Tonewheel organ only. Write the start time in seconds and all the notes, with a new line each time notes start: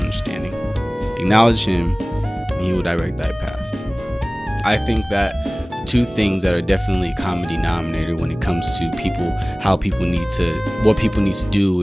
0.26 A#2 D#3 G#3 C#4 F#4
0.51 A#2 D#3 G#3 C#4 D#4
0.74 A#2 D#3 G#3 C#4 F#4
1.24 A#2 D#3 G#3 C#4 F#4
1.99 A#2 D#3 G#3 C#4 D#4
2.23 A#2 D#3 G#3 C#4 D#4
2.48 A#2 D#3 G#3 C#4 F#4
2.98 A#2 D#3 G#3 C#4 F#4
3.72 A#2 D#3 G#3 C#4 F4
3.97 A#2 D#3 G#3 C#4 F4
4.21 A#2 D#3 G#3 C#4 G4
4.71 A#2 D#3 G#3 C#4 D#4
5.44 B2 E3 A3 D4 G4
5.70 B2 E3 A3 D4 F#4
5.95 B2 E3 A3 D4 F#4
6.43 B2 E3 A3 D4 G4
7.18 A#2 D#3 G#3 C#4 F#4
7.43 A#2 D#3 G#3 C#4 G#4
7.67 A#2 D#3 G#3 C#4 D#4
8.17 A#2 D#3 G#3 C#4 G#4
8.92 A#2 D#3 G#3 C#4 F#4
9.16 A#2 D#3 G#3 C#4 D#4
9.41 A#2 D#3 G#3 C#4 D#4
9.91 A#2 D#3 G#3 C#4 F#4
10.65 A#2 D#3 G#3 C#4 F4
10.89 A#2 D#3 G#3 C#4 D#4
11.13 A#2 D#3 G#3 C#4 D#4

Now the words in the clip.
understanding. Acknowledge him, and he will direct thy paths. I think that the two things that are definitely a common denominator when it comes to people how people need to what people need to do